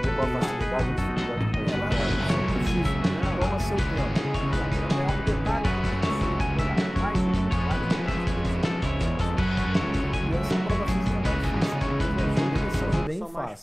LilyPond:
<<
  \new Staff \with { instrumentName = "Clean electric guitar" } { \time 5/4 \key fis \dorian \tempo 4 = 161 b'4 a'8 b'4 a'8 a'4 dis''8 b'8 | b'4 cis''4 gis''8 e''4 cis''8 gis'4 | b'8 gis'4 cis''8 b'4 gis'8 b'4 gis'8 | b'4 cis''4 gis''8 e''4 cis''8 a'4 |
cis''8 b'4 e''8 cis''4 a'8 cis''4 a'8 | b'4 cis''4 gis''8 e''4 cis''8 gis'4 | b'8 gis'4 cis''8 b'4 gis'8 b'4 gis'8 | }
  \new Staff \with { instrumentName = "Trumpet" } { \time 5/4 \key fis \dorian a'4 gis'4 fis'4. r4. | r1 r4 | r1 r4 | r1 r4 |
r1 r4 | r1 r4 | r1 r4 | }
  \new Staff \with { instrumentName = "Clean electric guitar" } { \time 5/4 \key fis \dorian << { r8 fis'8 fis'4 dis'8 dis'8 dis'8 r4 fis'8 | r8 a8 e'4. e'8 fis'8 cis'16 e'8. a8 | r8 b8 dis'4. dis'8 fis'16 gis'16 dis'4 a16 b16 | <fis a e' gis'>8 a8 e'4. e'8 fis'8 e'4 a8~ |
a8 b8 cis'16 e'4~ e'16 e'4 e'4. | r8 a8 e'4. e'8 fis'8 e'4. | <e b dis' fis'>8 a16 b16 dis'4. dis'8 gis'8 dis'4. | } \\ { b,4. dis'8 r4. dis'8 b,4 | fis,4. fis8 cis2 fis,4 | cis4. e8 gis,2 cis4 | fis,4. fis8 cis2 fis,4 |
eis,4. eis8 eis,2 e,8 eis,8 | fis,4. fis8 cis2 a,8 b,8 | cis4. e8 gis,2 dis8 e8 | } >> }
  \new Staff \with { instrumentName = "Overdriven electric guitar" } { \time 5/4 \key fis \dorian r1 r4 | <fis a cis' fis'>1~ <fis a cis' fis'>4 | <cis e gis cis' gis'>1~ <cis e gis cis' gis'>4 | <fis a cis' fis'>1~ <fis a cis' fis'>4 |
<eis gis cis' gis' b'>1~ <eis gis cis' gis' b'>4 | <fis a cis' fis'>1~ <fis a cis' fis'>4 | <cis e gis cis' gis'>1~ <cis e gis cis' gis'>4 | }
  \new Staff \with { instrumentName = "Fingered electric bass" } { \clef bass \time 5/4 \key fis \dorian a,,16 r16 b,8 r4 b,,16 dis,16 fis,16 b,,8 r16 a,,8 gis,,8 fis,,8 | fis,,8. fis,,8 cis,8 cis,16 r16 cis,8. fis,16 r16 fis,,16 r16 fis,8 fis,,8 | cis,8. gis,,16 r16 cis16 r16 cis16 r16 cis,8. cis8 cis,16 r16 gis,,8 cis,16 r16 | fis,8. fis,8 cis,8 cis,16 r16 cis,8. fis16 r16 fis,16 r16 fis8 fis,8 |
eis,8. a,,16 r16 eis16 r16 eis16 r16 eis,8. eis8 cis,8 e,8 eis,8 | fis,8. fis,8 cis,8 cis,16 r16 cis,8. fis16 r16 fis,16 r16 fis8 fis,8 | cis,8. gis,,16 r16 cis16 r16 cis16 r16 cis,8. cis8 cis,16 r16 gis,,8 cis,16 r16 | }
  \new DrumStaff \with { instrumentName = "Drums" } \drummode { \time 5/4 <hh bd>8 <hh bd>8 <hh sn>8 <hh bd>8 <hh bd sn>8 <hh bd>8 \tuplet 3/2 { sn8 r8 toml8 bd8 sn8 r8 } | <cymc bd>8 <hh bd>8 <hh sn>8 <hh bd>8 <hh bd>8 <hh bd>8 <hh sn>8 <hh bd sn>8 <hh bd sn>8 <hh bd>8 | <hh bd>8 <hh bd>8 <hh sn>8 <hh bd>8 <hh bd>8 <hh bd>8 <hh sn>8 <hh bd>8 <hh bd>8 <hh bd>8 | <hh bd>8 <hh bd sn>8 <hh sn>8 <hh bd>8 <hh bd>8 <hh bd sn>8 <hh sn>8 <hh bd sn>8 <hh bd>8 <hh bd>8 |
<hh bd>8 <hh bd>8 <hh sn>8 <hh bd sn>8 <hh bd>8 <hh bd>8 <hh sn>8 <hh bd sn>8 <hh bd sn>8 <hh bd sn>8 | <cymc bd>8 <hh bd>8 <hh sn>8 <hh bd>8 <hh bd>8 <hh bd>8 <hh sn>8 <hh bd sn>8 <hh bd>8 <hh bd>8 | <hh bd>8 <hh bd>8 <hh sn>8 <hh bd sn>8 <hh bd>8 <hh bd>8 <hh sn>8 <hh bd sn>8 <hh bd sn>8 <hh bd sn>8 | }
>>